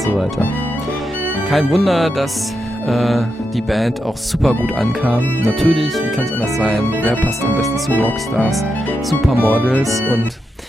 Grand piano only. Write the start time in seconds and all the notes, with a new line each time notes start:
Already playing: C#2 A3 E4 G4
0.39 D2
0.87 A3 D4 F#4
1.34 G2
1.85 B3 D4 G4
2.36 A2
2.87 A3 D4 F#4
3.39 A2
3.91 A3 C#4 A4
4.43 D2
4.95 A3 D4 A4
5.44 A3 D4 A4
5.93 A3 D4 A4
6.43 C#2
6.92 A3 E4 A4
7.41 C#2
7.90 A3 E4 G4
8.38 D2
8.87 A3 D4 F#4
9.37 G2 B3 D4 G4
9.86 A2 A3 C#4 E4